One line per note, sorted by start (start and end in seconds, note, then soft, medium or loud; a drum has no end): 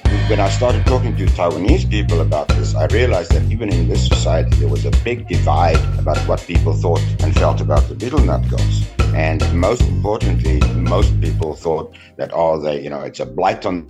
0.05 0.66 G#1 loud
0.05 kick loud
0.05 crash loud
0.46 closed hi-hat medium
0.69 0.86 F#1 medium
0.69 closed hi-hat medium
0.87 1.25 G#1 loud
0.87 kick loud
0.87 cross-stick loud
0.87 closed hi-hat medium
1.27 kick medium
1.27 closed hi-hat medium
1.51 closed hi-hat medium
1.68 2.07 B1 medium
1.68 kick loud
1.68 closed hi-hat medium
2.08 2.31 G#1 medium
2.08 closed hi-hat medium
2.32 closed hi-hat soft
2.49 2.88 G#1 medium
2.49 kick loud
2.49 cross-stick loud
2.49 closed hi-hat medium
2.90 3.12 E1 medium
2.90 closed hi-hat medium
3.13 closed hi-hat medium
3.30 3.53 F#1 loud
3.30 kick loud
3.30 closed hi-hat medium
3.71 3.93 A#1 medium
3.71 closed hi-hat medium
3.95 4.11 B1 medium
3.95 closed hi-hat medium
4.11 4.50 A#1 loud
4.11 kick loud
4.11 cross-stick loud
4.11 closed hi-hat medium
4.52 4.91 G#1 medium
4.52 kick medium
4.52 closed hi-hat medium
4.76 closed hi-hat medium
4.93 kick loud
4.93 closed hi-hat medium
5.33 5.72 F#1 medium
5.33 closed hi-hat medium
5.57 closed hi-hat soft
5.74 6.35 F#1 medium
5.74 kick loud
5.74 cross-stick loud
5.74 closed hi-hat medium
6.14 cross-stick medium
6.14 closed hi-hat medium
6.37 closed hi-hat medium
6.55 7.16 G#1 loud
6.55 kick loud
6.55 closed hi-hat medium
6.96 closed hi-hat medium
7.19 7.36 F#1 medium
7.19 closed hi-hat medium
7.36 7.75 G#1 loud
7.36 kick loud
7.36 cross-stick loud
7.36 closed hi-hat medium
7.77 kick medium
7.77 closed hi-hat medium
8.00 closed hi-hat medium
8.17 8.56 B1 medium
8.17 kick loud
8.17 closed hi-hat medium
8.58 8.81 G#1 medium
8.58 closed hi-hat medium
8.81 closed hi-hat soft
8.99 9.38 G#1 medium
8.99 kick loud
8.99 cross-stick loud
8.99 closed hi-hat medium
9.40 9.62 E1 medium
9.40 cross-stick medium
9.40 closed hi-hat medium
9.63 closed hi-hat medium
9.80 10.02 F#1 loud
9.80 kick loud
9.80 closed hi-hat medium
10.21 10.44 A#1 medium
10.21 closed hi-hat medium
10.45 10.61 B1 medium
10.45 closed hi-hat medium
10.61 11.00 A#1 loud
10.61 kick loud
10.61 cross-stick loud
10.61 closed hi-hat medium
10.86 cross-stick medium
11.02 11.41 G#1 medium
11.02 kick medium
11.02 closed hi-hat medium
11.25 closed hi-hat medium